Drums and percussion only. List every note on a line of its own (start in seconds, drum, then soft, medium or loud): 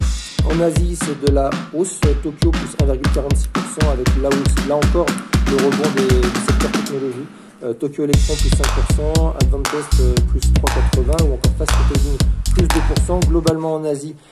0.00 kick loud
0.00 snare medium
0.00 crash medium
0.39 kick medium
0.51 snare medium
0.76 kick medium
1.02 snare medium
1.27 kick medium
1.52 snare medium
2.03 kick loud
2.03 snare medium
2.42 kick medium
2.54 snare medium
2.79 kick medium
3.05 kick medium
3.05 snare medium
3.31 kick medium
3.56 snare medium
3.81 kick medium
3.81 snare medium
4.07 kick loud
4.07 snare medium
4.07 closed hi-hat medium
4.32 snare medium
4.32 closed hi-hat medium
4.46 kick medium
4.57 snare medium
4.57 closed hi-hat loud
4.83 kick medium
4.83 snare loud
4.83 closed hi-hat medium
5.08 snare medium
5.08 closed hi-hat loud
5.34 kick loud
5.34 snare loud
5.34 closed hi-hat medium
5.47 snare loud
5.59 snare loud
5.59 closed hi-hat medium
5.73 snare loud
5.85 snare loud
5.85 closed hi-hat medium
5.98 snare loud
6.10 kick loud
6.10 snare loud
6.10 closed hi-hat medium
6.24 snare loud
6.35 snare loud
6.35 closed hi-hat medium
6.49 kick medium
6.49 snare loud
6.61 snare loud
6.61 closed hi-hat loud
6.74 snare loud
6.86 closed hi-hat medium
8.13 kick loud
8.13 closed hi-hat medium
8.13 crash loud
8.39 closed hi-hat medium
8.52 kick medium
8.64 clap loud
8.64 closed hi-hat loud
8.90 kick medium
8.90 closed hi-hat medium
9.15 kick medium
9.15 closed hi-hat loud
9.41 kick loud
9.41 closed hi-hat medium
9.66 clap loud
9.66 closed hi-hat medium
9.92 open hi-hat medium
10.17 kick loud
10.17 closed hi-hat medium
10.42 closed hi-hat medium
10.56 kick medium
10.68 clap loud
10.68 closed hi-hat loud
10.93 kick medium
10.93 closed hi-hat medium
11.19 kick medium
11.19 closed hi-hat loud
11.44 kick medium
11.44 closed hi-hat medium
11.69 clap loud
11.69 closed hi-hat medium
11.95 kick loud
11.95 open hi-hat medium
12.20 kick loud
12.20 closed hi-hat medium
12.46 closed hi-hat medium
12.59 kick medium
12.71 clap loud
12.71 closed hi-hat loud
12.96 kick loud
12.96 closed hi-hat medium
13.22 kick medium
13.22 closed hi-hat medium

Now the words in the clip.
en Asie, c'est de la hausse. Tokyo plus 1,46% avec là, là, encore le rebond du secteur technologie. Euh, Tokyo Electron plus 5%, Advantest euh, plus 3,80% ou encore Fast Retailing plus 2%. Globalement en Asie,